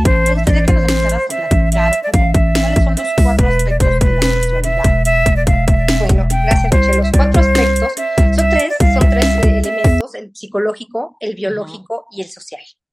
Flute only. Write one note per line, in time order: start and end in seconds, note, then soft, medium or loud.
0.05 0.35 C5 loud
0.36 0.45 E5 medium
0.47 0.65 D5 medium
0.68 1.26 C5 medium
1.30 1.69 E5 medium
1.73 2.02 E5 loud
2.03 2.12 D5 medium
2.13 2.31 F5 medium
2.34 2.93 E5 medium
2.96 3.36 E5 medium
3.39 3.68 B4 loud
3.70 3.79 D5 medium
3.80 3.98 C5 medium
4.01 4.60 B4 medium
4.64 5.03 E5 medium
5.05 5.35 E5 loud
5.36 5.45 D5 medium
5.47 5.65 F5 medium
5.68 6.06 E5 medium
6.31 6.70 G5 medium
6.72 7.01 C5 loud
7.03 7.12 E5 medium
7.13 7.31 D5 medium
7.34 7.93 C5 medium
7.98 8.36 E5 medium
8.38 8.68 E5 loud
8.70 8.79 D5 medium
8.80 8.98 F5 medium
9.00 9.60 E5 medium
9.64 10.01 E5 medium